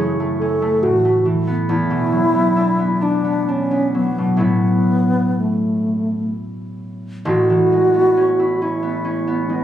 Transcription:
Already playing: F#2 C#3 E3 A3 G#4
0.00 C#4
0.20 A3
0.39 C#4 A4
0.62 A3
0.83 A2 F#4
1.05 A3
1.25 E3
1.47 B3
1.69 E2 E4
1.90 B2
2.12 F#3
2.35 B3
2.57 D4
2.79 B3
3.01 D4
3.24 B3
3.48 C#4 D4
3.71 B3
3.95 F#3 B3
4.18 B2
4.37 A2 F#3 B3 C#4 E4
4.44 B3
5.40 A3
7.25 A1 A2 F#4
7.50 E3
7.72 G#3
7.94 B3
8.17 C#4
8.39 E4
8.62 C#4 E4
8.83 B3
9.05 C#4
9.27 B3
9.49 G#3 B3

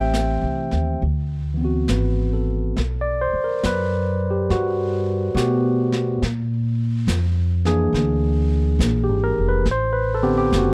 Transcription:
Already playing: A1 E3 A3 C4 G4 C5 E5 G5
0.14 snare, hi-hat pedal
0.42 C2
0.71 D#2, snare
1.02 D2, brush sweep
1.54 E3 B3
1.61 C4 F#4
1.88 G#1 B4, snare, hi-hat pedal
2.33 A4
2.77 B1, brush sweep, snare
3.01 D5
3.21 C5
3.33 muted upright bass stroke
3.44 A#4
3.63 F#2 B4, snare, hi-hat pedal
4.31 G4
4.50 G2 F#4, brush sweep, snare
5.35 B2 A3 B3 F#4 G4, snare, hi-hat pedal
5.92 snare
6.22 A#2, brush sweep, snare
7.07 F2, snare, hi-hat pedal
7.65 E3 A#3 D4 G#4, snare
7.93 D2, brush sweep, snare
8.79 A#1, snare, hi-hat pedal
9.04 G4
9.08 G#1
9.24 A#4
9.38 F1
9.49 B4
9.65 A1, brush sweep, snare
9.71 C5
9.93 B4
10.14 A4
10.23 D3 B3 C4 G4
10.37 G4
10.52 F#1, snare, hi-hat pedal
10.58 F#4

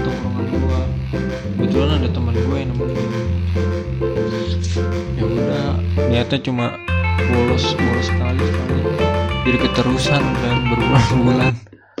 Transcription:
Already playing: C2
0.08 high conga, short guiro
0.23 G2, long guiro
0.38 E4 G4 A#4
0.52 E2 E4 G4 C5, high conga, short guiro
0.69 short guiro
0.84 C2, long guiro
1.13 E4 G4 C5, high conga, short guiro
1.29 short guiro
1.44 G2, high conga, long guiro
1.59 E4 G4 C5, high conga
1.74 E2 E4 G4 A4, low conga, short guiro
1.89 low conga, short guiro
2.05 F2, long guiro
2.34 F4 A4 C5, high conga, short guiro
2.50 short guiro
2.65 C2, long guiro
2.79 F4 A4 C5
2.94 A2 F4 A4 C5, high conga, short guiro
3.11 short guiro
3.25 F2, long guiro
3.55 F4 A4 C5, high conga, short guiro
3.71 short guiro
3.85 C2, long guiro
4.00 F4 A4 C5
4.15 A2 F4 A4 C5, high conga, short guiro
4.31 short guiro
4.46 F2, long guiro
4.76 F4 A4 C5, high conga, short guiro
4.92 high conga, short guiro
5.06 C2, long guiro
5.21 F4 A4 C5
5.36 A2 F4 A4 D5, high conga, short guiro
5.52 short guiro
5.67 F2, long guiro
5.96 F4 A4 D5, high conga, short guiro
6.12 short guiro
6.58 F4
6.88 F2 C5, high timbale, long guiro
7.04 A4
7.18 F4 A4 C5, high conga, high timbale, short guiro
7.33 A4, high conga, high timbale, short guiro
7.48 F2 F4 A4 C5, low conga, high timbale, long guiro
7.63 F4 A4 C5
7.78 F2 F4 G4 A4 C5, high conga, high timbale, low timbale, short guiro
7.93 high timbale, short guiro
8.09 F2 G4, high timbale, long guiro
8.25 F4
8.39 F4 G4 A4 C5, high conga, high timbale, short guiro
8.54 high timbale, short guiro
8.69 F2 F4 A4 C5, low conga, high timbale, long guiro
8.83 F4 A4 C5
8.98 F2 F4 A4 D5, high conga, high timbale, low timbale, short guiro
9.14 high timbale, short guiro
9.29 C2 D5, high timbale, long guiro
9.46 C5
9.59 E4 G4 C5 D5, high conga, high timbale, short guiro
9.74 C5, high timbale, short guiro
9.89 C2 E4 G4 C5, low conga, high timbale, long guiro
10.04 E4 G4 C5 D5
10.20 C2 E4 G4 A#4 C5, high conga, high timbale, low timbale, short guiro
10.35 high timbale, short guiro
10.50 C2 A#4, high timbale, long guiro
10.66 A4
10.79 E4 G4 A#4 C5, high conga, high timbale, short guiro
10.95 high timbale, short guiro
11.10 C2 E4 G4 C5, low conga, high timbale, long guiro
11.25 E4 G4 C5
11.40 C2 E4 G4 C5, high conga, low conga, high timbale, short guiro

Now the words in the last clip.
tongkrongan gue kebetulan ada teman gue yang nemenin ya udah niatnya cuma bolos bolos sekali sekali. Jadi keterusan kan berbulan-bulan.